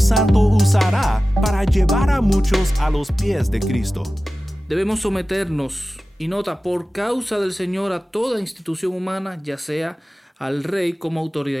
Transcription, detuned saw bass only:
0.00 0.58 G2 medium
0.60 1.01 G2 loud
1.03 1.44 G1 medium
1.68 2.58 G1 loud
2.58 2.84 F#1 loud
2.84 2.95 F1 loud
3.19 4.03 G2 loud
4.05 4.90 D2 loud
4.91 5.11 G1 medium
5.13 6.41 G1 loud
6.64 7.49 G2 medium
7.50 7.92 D2 loud
7.94 8.57 F1 medium

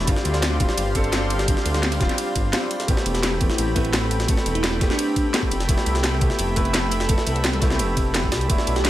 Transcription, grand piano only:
0.00 0.10 E4 loud
0.00 0.10 A4 loud
0.06 0.57 G3 medium
0.06 0.58 C4 medium
0.06 0.58 D4 medium
0.06 0.59 F4 loud
0.60 0.93 G3 medium
0.60 0.93 C4 medium
0.60 0.93 D4 medium
0.60 0.94 F4 loud
0.95 1.00 G3 medium
0.95 1.00 C4 medium
0.95 1.01 D4 medium
0.95 1.01 A4 loud
1.47 1.98 G3 medium
1.47 1.98 C4 medium
1.47 1.99 D4 medium
1.47 1.99 G4 medium
1.99 2.51 G3 loud
1.99 2.51 C4 medium
1.99 2.52 D4 medium
1.99 2.52 F4 loud
2.53 2.58 G3 medium
2.53 2.58 C4 medium
2.53 2.59 D4 medium
2.53 2.59 F4 medium
2.87 3.38 A3 medium
2.87 3.39 B3 medium
2.87 3.39 C4 medium
2.87 3.40 G4 loud
3.40 3.74 A3 medium
3.40 3.74 B3 medium
3.40 3.74 C4 medium
3.40 3.74 G4 medium
3.75 3.81 A3 medium
3.75 3.81 B3 medium
3.75 3.81 C4 medium
3.75 3.82 B4 loud
4.27 4.78 A3 medium
4.27 4.79 B3 medium
4.27 4.79 C4 medium
4.27 4.80 A4 medium
4.80 5.31 A3 loud
4.80 5.32 B3 medium
4.80 5.32 C4 medium
4.80 5.33 G4 loud
5.33 5.39 A3 medium
5.33 5.39 B3 medium
5.33 5.39 C4 medium
5.33 5.39 G4 medium
5.68 6.19 A3 medium
5.68 6.19 B3 medium
5.68 6.20 E4 medium
5.68 6.20 G4 loud
6.21 6.54 A3 medium
6.21 6.55 B3 medium
6.21 6.55 E4 medium
6.21 6.55 G4 loud
6.56 6.62 A3 medium
6.56 6.62 B3 medium
6.56 6.62 E4 medium
6.56 6.62 B4 loud
7.08 7.59 A3 medium
7.08 7.60 B3 medium
7.08 7.60 E4 medium
7.08 7.61 A4 medium
7.61 8.12 A3 loud
7.61 8.12 B3 medium
7.61 8.13 E4 medium
7.61 8.13 G4 loud
8.14 8.19 A3 medium
8.14 8.20 B3 medium
8.14 8.20 E4 medium
8.14 8.20 G4 medium
8.48 8.89 A3 medium
8.48 8.89 B3 medium
8.48 8.89 D4 medium
8.48 8.89 E4 medium

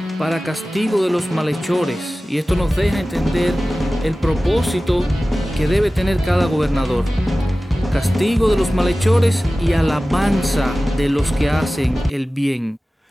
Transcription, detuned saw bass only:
2.49 2.75 E1 loud
2.82 2.89 E2 medium
3.15 3.36 D1 medium
3.36 3.46 E1 soft
3.48 3.69 E1 medium
3.70 3.78 E1 soft
3.80 4.06 E1 loud
4.23 4.49 E1 loud
4.57 4.63 E2 medium
4.89 5.15 D1 medium
5.21 5.43 E1 medium
5.43 5.52 E1 soft
5.54 5.80 E1 loud
5.97 6.23 F#1 loud
6.30 6.37 F#2 medium
6.62 6.83 E1 medium
6.84 6.93 F#1 soft
6.95 7.18 F#1 medium
7.18 7.26 F#1 soft
7.28 7.54 F#1 loud
7.71 7.97 F#1 loud
8.04 8.11 F#2 medium
8.37 8.62 E1 medium
8.70 8.91 F#1 medium
8.92 9.00 F#2 soft
9.02 9.28 F#2 loud
9.45 9.71 E1 loud
9.78 9.84 E2 medium
10.10 10.31 D1 medium
10.32 10.41 E1 soft
10.44 10.65 E1 medium
10.65 10.73 E1 soft
10.76 11.02 E1 loud
11.19 11.45 E1 loud
11.52 11.58 E2 medium
11.84 12.10 D1 medium

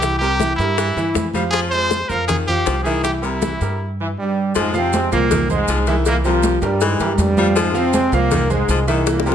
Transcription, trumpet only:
0.00 0.17 G4 loud
0.18 0.55 G4 loud
0.56 1.29 E4 medium
1.50 1.60 G#4 loud
1.70 2.10 C5 loud
2.09 2.27 A#4 medium
2.27 2.36 G#4 medium
2.46 2.82 G4 medium
2.83 3.02 G#4 medium
3.03 3.12 G4 medium
3.22 3.94 E4 medium

